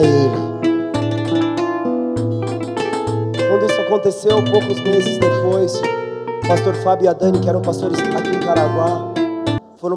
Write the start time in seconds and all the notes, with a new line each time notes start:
Already playing: G4 A4
0.02 F4, riq, darbuka dum
0.33 darbuka tek
0.63 E4, riq, darbuka ka
0.94 D4, riq, darbuka dum
1.02 D4
1.11 D4
1.17 D4
1.25 D4, riq, darbuka tek
1.35 D4
1.41 D4 E4
1.57 F4
2.16 riq, darbuka dum
2.42 G4
2.47 riq, darbuka tek
2.52 F4
2.61 E4, riq
2.68 F4
2.77 A4, riq
2.85 G4
2.93 A4, riq
3.07 riq, darbuka dum
3.34 D5, riq
3.38 C5, darbuka tek
3.69 D5
4.30 D5, riq, darbuka dum
4.37 D5
4.46 D5
4.54 D5
4.60 D5, riq, darbuka tek
4.70 D5
4.77 D5
4.85 D5
4.90 D5, riq, darbuka ka
5.00 D5
5.06 D5
5.20 C5, riq, darbuka dum
5.51 riq, darbuka tek
5.83 A#4
6.28 A#4
6.42 A4, riq, darbuka dum
6.50 G4
6.56 A4
6.73 riq, darbuka tek
7.04 riq, darbuka ka
7.34 riq, darbuka dum
7.64 riq, darbuka tek
7.94 G4
7.98 G4
8.04 G4
8.11 G4
8.18 G4
8.25 G4
8.33 G4
8.41 G4
8.55 F4, riq, darbuka dum
8.87 riq, darbuka tek
9.16 E4, riq, darbuka ka
9.47 D4, riq, darbuka dum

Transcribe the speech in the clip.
Ele. Quando isso aconteceu, poucos meses depois, pastor Fábio e a Dani, que eram pastores aqui em Caraguá, foram